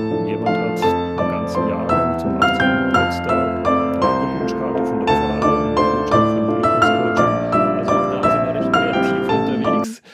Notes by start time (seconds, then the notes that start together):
Already playing: A2 A4 A5
0.10 F3 A3 D4
0.46 F3 A3 D4 F4 F5
0.82 F2 A4 A5
1.18 F3 A3 C4 D5 D6
1.55 F3 A3 C4 C5 C6
1.89 E2 E5 E6
2.25 G3 C4
2.42 F5 F6
2.60 G3 C4 G5 G6
2.94 F2 F5 F6
3.29 A3 C4 F4 E5 E6
3.65 A3 C4 F4 D5 D6
4.02 C2 C5 C6
4.40 A3 C4 F4
4.74 A3 C4 F4
5.07 D2 A4 A5
5.42 A3 D4 F4 D5 D6
5.77 A3 D4 F4 C5 C6
6.11 A2 D5 D6
6.48 A3 D4 F4
6.63 E5 E6
6.82 A3 D4 F4 F5 F6
7.17 A#1 D5 D6
7.52 G3 D4 F4 E5 E6
7.88 G3 D4 F4 D5 D6
8.23 A#1 E5 E6
8.59 G3 C4 E4
8.74 F5 F6
8.93 G3 C4 E4 G4 G5
9.29 A1 A4 A5
9.64 A3 C4 F4 D5 D6